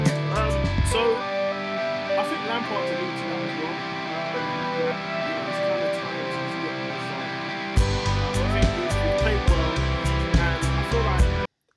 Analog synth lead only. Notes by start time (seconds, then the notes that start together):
Already playing: C5
0.09 D5
0.91 B4
1.20 D5
1.52 E5
2.09 D5
2.66 C5
4.34 B4
4.91 E5
5.47 D5
6.03 C5
7.80 B4
8.36 E5
8.91 D5
9.45 C5
11.19 B4